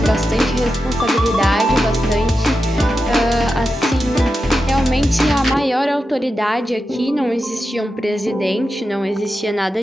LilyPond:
<<
  \new Staff \with { instrumentName = "Synth bell" } { \time 4/4 \key a \minor \tempo 4 = 175 r2 r8. d'''8 d'''8 d'''16~ | d'''8 a''16 a''16 r2. | r1 | r1 |
r2 r8. d'''8 r8. | r8 d'''8 r8 c'''4. r4 | r1 | }
  \new Staff \with { instrumentName = "Hollow-body jazz guitar" } { \time 4/4 \key a \minor <d' e' g' b'>2~ <d' e' g' b'>8 r4. | <d' e' g' b'>2~ <d' e' g' b'>8 r4. | <d' e' g' b'>2~ <d' e' g' b'>8 r4. | <d' e' g' b'>2~ <d' e' g' b'>8 r4. |
<c' g' a' b'>2~ <c' g' a' b'>8 r4. | <b c' g' a'>2~ <b c' g' a'>8 r4. | <c' g' a' b'>2~ <c' g' a' b'>8 r4. | }
  \new Staff \with { instrumentName = "Analog synth pad" } { \time 4/4 \key a \minor <g e' a'>1~ | <g e' a'>1~ | <g e' a'>1~ | <g e' a'>1 |
<g a g' a'>1~ | <g a g' a'>1~ | <g a g' a'>1 | }
  \new Staff \with { instrumentName = "Detuned saw bass" } { \clef bass \time 4/4 \key a \minor a,,8. e,,2 r8. a,,16 r16 | r8. e,,4.~ e,,16 a,,4. | a,,8. e,,2 r8. a,,16 r16 | r8. e,,4.~ e,,16 a,,4. |
r1 | r1 | r1 | }
  \new DrumStaff \with { instrumentName = "Drums" } \drummode { \time 4/4 <hh bd>16 sn16 <hh cymr>16 sn16 <hh sn>8 <hh cymr>16 sn16 hh8 <hh cymr>8 <hh sn>16 bd16 <hh cymr>8 | <hh bd>16 sn16 <hh cymr>16 sn16 <hh sn>8 <hh cymr>16 sn16 hh8 <hh bd cymr>8 <hh sn>8 <hh cymr>8 | <hh bd>16 sn16 <hh cymr>16 sn16 <hh sn>8 <hh cymr>16 sn16 hh8 <hh cymr>8 <hh sn>16 bd16 <hh cymr>8 | <hh bd>16 sn16 <hh cymr>16 sn16 <hh sn>8 <hh cymr>16 sn16 hh8 <hh bd cymr>8 <hh sn>16 <hc bd>16 <hh cymr>16 hc16 |
r4 r4 r4 r4 | r4 r4 r4 r4 | r4 r4 r4 r4 | }
>>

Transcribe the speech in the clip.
bastante responsabilidade, bastante uh, assim, realmente a maior autoridade aqui não existia um presidente, não existia nada